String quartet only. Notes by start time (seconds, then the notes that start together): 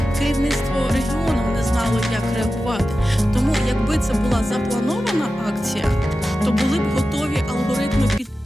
Already playing: A#3 F#4 C#5
2.79 C4 F4
5.84 G#3 F#4 C#5